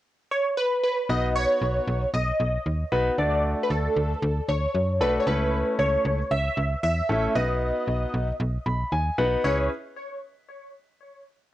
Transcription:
0.31 C#5
0.57 B4
0.83 B4
1.09 B1 B3 D#4 F#4 B4 D#5
1.36 C#5
1.61 B1
1.87 B1
2.14 B1 D#5
2.40 B1
2.66 D#2
2.92 B1 B3 D#4 F#4 B4
3.18 D2 A3 D4 F#4 A4 D5
3.63 B4
3.70 D2 A4
3.96 D2
4.22 D2
4.49 D2 C#5
4.75 F#2
5.01 B1 A3 D4 F#4 A4 B4
5.20 C#5
5.27 C#2 A3 C#4 E4 A4 B4
5.79 C#2 C#5
6.05 C#2
6.31 C#2 E5
6.57 C#2
6.83 E2 E5
7.09 A1 A3 C#4 E4 A4
7.35 B1 B3 D#4 F#4 B4 D#5
7.88 B1
8.14 B1
8.40 B1
8.66 B1 B5
8.92 D#2 G#5
9.18 B1 B3 D#4 F#4 B4 F#5
9.44 C#2 C#4 E4 G#4 B4 C#5

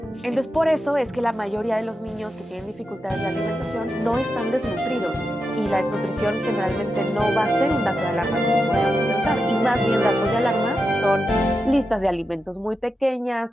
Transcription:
0.02 B1 A3 D4, concert bass drum
0.28 G3 D4 F4 D5, snare
0.53 C2 E4, concert bass drum
0.79 G3 C4 E4 G4 A#4, snare
1.04 F2 F3 A4, concert bass drum
1.31 A3 C4 F4 A4, snare
1.56 C2, concert bass drum
1.82 A3 C4 F4 A4, snare
2.07 F2, concert bass drum, snare
2.34 A3 C4 F4 A4
2.58 C2, concert bass drum, snare
2.84 F3 A3 C4 F4 A4 F5
3.09 E2 G3 E4 G5, concert bass drum, snare, crash
3.35 E3 G3 C4 E5, snare
3.49 snare
3.61 E2 C4, concert bass drum, snare
3.86 D3 G3 A#3 C4 D5, snare
4.00 snare
4.12 D#2 C3 C4 C5, concert bass drum, snare
4.37 D3 A3 C4 F4 D5, snare
4.51 snare
4.63 D#2 D#3 D#5, concert bass drum, snare
4.76 F3 F5
4.89 A3 C4 F4, snare
5.02 snare
5.14 D2 F3 D4 F5, concert bass drum, snare, crash
5.40 D3 A#3 D4 F4 D5, snare
5.52 snare
5.65 D2 C3 C5, concert bass drum, snare
5.91 A#2 A#3 D4 F4 A#4, snare
6.04 snare
6.17 D2 D3 F4 D5, concert bass drum, snare
6.42 C3 A#3 D4 F4 C5, snare
6.55 snare
6.68 D2 A#2 A#4, concert bass drum, snare
6.94 F3 A#3 D4 F4 F5, snare
7.07 snare
7.19 C2 G3 E4 G5, concert bass drum, snare, crash
7.45 F3 G3 E4 C5 F5, snare
7.58 snare
7.70 G1 D4, concert bass drum, snare
7.95 E3 G3 C4 E4 C5 E5, snare
8.10 snare
8.20 D2 D3 A#3 D5, concert bass drum, snare
8.33 F3 F5
8.46 A#3 F4 A#4, snare
8.61 snare
8.71 D2 G3 C4 G5, concert bass drum, snare
8.97 A#3 F4 A#4, snare
9.11 snare
9.23 C2 F3 A3 F5, concert bass drum, snare, crash
9.49 C4 F4 A4, snare
9.62 E3 E5, snare
9.74 C2 F3 C4 F5, concert bass drum, snare
9.99 D3 C4 F4 A4 D5, snare
10.14 snare
10.25 C2 E3 E5, concert bass drum, snare
10.38 F3 F5
10.51 C4 E4 A#4
10.76 G1 G3 E4 G5, concert bass drum, snare
11.03 C4 E4 A#4
11.26 F2 A3 C4 F4 A4 F5 A5, concert bass drum, snare, crash

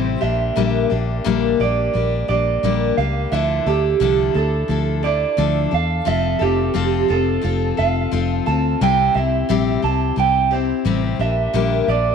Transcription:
Already playing: A1 C3 G3 C4 E4 G4 C5
0.21 A#1 G3 A#3 D4 G4 E5
0.56 A#1 A#2 D3 G3 A#3 D4 G4
0.90 A#1 G3 A#3 D4 G4
1.24 A#1 A#2 D3 G3 A#3 D4 G4
1.60 A#1 G3 A#3 D4 G4 D5
1.93 A#1 G3 A#3 D4 G4
2.28 A#1 G3 A#3 D4 G4 D5
2.63 A#1 A#2 D3 G3 A#3 D4 G4
2.97 C#2 G3 A#3 D4 G4 F5
3.32 D2 D3 F3 D4 E4 A4 E5
3.66 D2 D4 E4 G4 A4
4.00 C2 D3 F3 D4 E4 A4
4.34 D2 D4 E4 A4
4.68 D2 F3 D4 E4 A4
5.03 D4 E4 A4 D5
5.37 D2 D3 F3 D4 E4 A4
5.71 E2 D4 A4 F5
6.05 F1 F3 C4 F4 A4 E5
6.39 F1 C4 F4 G4 A4
6.74 F1 F3 C4 F4 A4
7.08 F1 C4 F4 A4
7.41 F1 F3 C4 F4 A4
7.77 F1 C4 F4 A4 F5
8.11 F1 F3 C4 F4 A4
8.46 D2 C4 F4 A4 A5
8.81 C2 C3 G3 C4 E4 G4 G5
9.14 C2 C4 E4 G4 E5
9.49 A#1 C3 G3 C4 E4 G4
9.82 C2 C4 E4 G4 A5
10.16 C2 G3 C4 E4 G4 G5
10.51 C4 E4 G4 C5
10.85 A1 C3 G3 C4 E4 G4
11.19 A#1 G3 A#3 D4 G4 E5
11.53 A#1 A#2 D3 G3 A#3 D4 G4
11.88 A#1 G3 A#3 D4 G4 D5

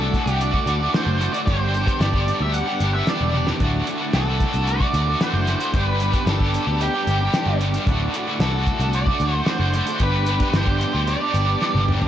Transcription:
Already playing: C2 D2 A2 D4 A4 D5 F#5 A5 D6
0.01 D3 A3 F#4
0.14 kick, closed hi-hat
0.26 C2 A3 F#4, closed hi-hat
0.30 D3 G4
0.41 D5, closed hi-hat
0.54 D3 A3 F#4, kick
0.66 D2 A2 D3 A3 F#4, closed hi-hat
0.80 D3 A3 F#4
0.94 D2 A2 D3 A3 F#4 C5, snare, closed hi-hat
1.07 F#1
1.20 A2 D3 A3 F#4, closed hi-hat
1.33 D3 A3 F#4 D5, closed hi-hat
1.46 G1 G2 D3 G3 B3 D4 G4 C5 B5, kick, closed hi-hat
1.50 G4
1.73 G3 B3 D4 G4, closed hi-hat
1.86 G3 B3 D4 G4, kick, closed hi-hat
2.00 G1 G2 D3 G3 B3 D4 G4 D5, snare, closed hi-hat
2.13 G3 B3 D4 G4, kick
2.28 closed hi-hat
2.40 D2 G3 B3 D4 G4 E5
2.54 F#5, closed hi-hat
2.67 G3 B3 D4 G4
2.80 G1 G3 B3 D4, closed hi-hat
2.85 G4
2.94 G3 B3 D4 G4 E5
3.07 G2 D3 G3 B3 D4 G4 D5, snare, closed hi-hat
3.21 E1
3.34 G3 B3 D4 G4, high tom
3.47 G3 B3 D4 G4, snare
3.60 D1 D2 A2 D3 A3 F#4 F#5 A5, kick, closed hi-hat
3.87 A2 D3 A3 F#4, closed hi-hat
4.00 D3 A3 F#4
4.13 C2 D2 A2 D3 A3 F#4 A4, snare, closed hi-hat
4.26 D3 A3 F#4
4.40 kick, closed hi-hat
4.53 C2 D3 A3 F#4, closed hi-hat
4.67 D5, closed hi-hat
4.80 D3 A3 F#4, kick
4.94 D2 A2 D3 A3 F#4, closed hi-hat
5.07 D3 A3 F#4
5.20 D2 A2 D3 A3 F#4 C5, snare, closed hi-hat
5.34 F#1
5.47 A2 D3 A3 F#4, snare, closed hi-hat
5.60 D3 A3 F#4, closed hi-hat
5.73 G1 G2 D3 G3 B3 D4 G4 B4 G5 B5, kick, closed hi-hat
6.00 G3 B3 D4 G4, closed hi-hat
6.14 G3 B3 D4 G4, kick, closed hi-hat
6.26 G1 G2 D3 G3 B3 D4 A4, snare, closed hi-hat
6.30 G4
6.40 G3 B3 D4 G4, kick
6.54 closed hi-hat
6.67 D2 G3 B3 D4 G4
6.81 G4, closed hi-hat
6.94 G3 B3 D4 G4
7.07 G1 G3 B3 D4 G4, closed hi-hat
7.21 G3 B3 D4 G4
7.34 G2 D3 G3 B3 D4, snare, closed hi-hat
7.38 G4
7.46 G1
7.61 G3 B3 D4, closed hi-hat
7.65 G4
7.74 B3 D4 G4, closed hi-hat
7.78 G3
7.86 D1 D2 A2 D3 A3 D5 F#5 A5, kick, closed hi-hat
7.91 F#4
8.14 A2 D3 A3 F#4, closed hi-hat
8.28 D3 A3 F#4
8.40 C2 D2 A2 D3 A3 A4, snare, closed hi-hat
8.44 F#4
8.54 D3 A3 F#4
8.67 kick, closed hi-hat
8.80 C2 A3 F#4, closed hi-hat
8.85 D3
8.93 D5, closed hi-hat
9.07 A3 F#4, kick
9.12 D3
9.20 D2 A2 D3 A3 F#4, closed hi-hat
9.35 D3 A3 F#4
9.46 D2 A2 D3 A3 F#4 C5, snare, closed hi-hat
9.60 F#1
9.74 A2 D3 A3 F#4, closed hi-hat
9.87 D3 A3 F#4, closed hi-hat
10.00 G1 G2 D3 G3 B3 D4 G4 B4 G5 B5 D6, kick, closed hi-hat
10.26 G3 B3 D4 G4, closed hi-hat
10.40 G3 B3 D4 G4, kick, closed hi-hat
10.53 G1 G2 D3 G3 B3 D4 G4 C5, snare, closed hi-hat
10.67 G3 B3 D4 G4, kick
10.81 closed hi-hat
10.94 D2 G3 B3 D4 G4
11.07 D5, closed hi-hat
11.20 G3 B3 D4 G4
11.33 G1 G3 B3 D4 G4, closed hi-hat
11.47 G3 B3 D4 G4
11.60 G2 D3 G3 B3 D4 G4, snare
11.75 G1, high tom
11.87 G3 B3 D4 G4, mid tom
12.01 G3 B3 D4 G4, floor tom

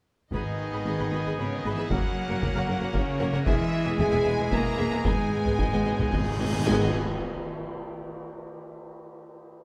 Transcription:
0.31 G#1 G#2 D#3 B3 D#4 G#4 B4 D#5 G#5 B5, taiko
0.73 G#1 B3 G#4 B4 B5
0.85 G#1 B3 G#4 B4 B5
0.99 G#1 B3 G#4 B4 B5
1.11 G#1 B3 G#4 B4 B5
1.25 G#1 B3 G#4 B4 B5
1.37 G#1 C#3 B3 C#4 G#4 B4 C#5 B5
1.55 D#3 D#4 D#5
1.64 G#1 B3 G#4 B4 B5
1.71 E3 E4 E5
1.77 G#1 B3 G#4 B4 B5
1.89 F#1 C#3 F#3 A#3 C#4 F#4 A#4 C#5 F#5, taiko
2.29 F#1 A#3 A#4 C#5 F#5
2.41 F#1 A#3 A#4 C#5 F#5, taiko
2.55 F#1 A#3 A#4 C#5 F#5
2.68 F#1 A#3 A#4 C#5 F#5
2.81 F#1 A#3 A#4 C#5 F#5
2.93 F#1 C#3 A#3 C#4 A#4 C#5 F#5, taiko
3.19 F#1 A#3 A#4 C#5 F#5
3.33 F#1 A#3 A#4 C#5 F#5
3.45 E1 E3 G#3 B3 E4 G#4 E5 G#5, taiko
3.84 E1 B3 G#4 E5 G#5
3.97 E1 G#3 B3 G#4 E5 G#5, taiko
4.11 E1 B3 G#4 E5 G#5
4.23 E1 B3 G#4 E5 G#5
4.38 E1 B3 G#4 E5 G#5
4.50 E1 A#3 B3 G#4 A#4 E5 G#5 A#5, taiko
4.77 E1 B3 G#4 E5 G#5
4.90 E1 B3 G#4 E5 G#5
5.04 G#1 G#2 D#3 G#3 B3 D#4 G#4 D#5 G#5, taiko, cymbal swell
5.13 G#2
5.21 G#2
5.29 G#2
5.37 G#2
5.44 G#1 G#2 B3 G#4 D#5 G#5, taiko low
5.52 G#2
5.59 G#1 G#2 B3 G#4 D#5 G#5, taiko
5.68 G#2
5.72 G#1 G#2 B3 G#4 D#5 G#5
5.82 G#1 G#2 B3 D#5 G#5
5.87 G#1 G#4
5.91 G#2
5.97 G#1 G#2 B3 G#4 D#5 G#5, taiko low
6.07 G#2 D#5 G#5
6.12 G#1 G#2 B3 G#4, taiko
6.21 G#2
6.29 G#2
6.36 G#1 G#2 D#5 G#5
6.41 G#1 G#2 B3 G#4
6.52 G#1 G#2 B3 G#4 D#5 G#5
6.59 G#2
6.65 G#1 G#2 D#3 G#3 B3 D#4 G#4 D#5 G#5, tam-tam, impact

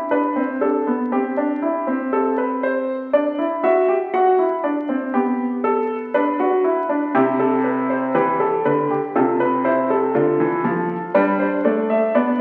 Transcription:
Already playing: E4
0.11 D4 B4
0.36 C4
0.61 D4 A4
0.87 B3
1.12 C4 G4
1.37 D4
1.62 E4
1.87 C4
2.13 A4
2.38 B4
2.63 C5
3.13 D4 D5
3.39 E4
3.64 F#4 E5
3.88 G4
4.14 F#4 F#5
4.39 E4
4.64 D4 D5
4.89 C4
5.14 B3 G4
5.64 A4
6.14 D4 B4
6.40 F#4
6.64 E4
6.89 D4
7.15 C3 E4 G4
7.39 A4
7.64 B4
7.90 C5
8.15 E3 G4 B4
8.40 A4
8.65 D3 B4
8.91 G4
9.16 C3 F4 A4
9.40 B4
9.65 E4 C5
9.90 A4
10.15 D3 F4
10.40 E3
10.64 F3
11.14 G3 D4 B4
11.40 C5
11.65 A3 D5
11.90 E5
12.15 B3 D5

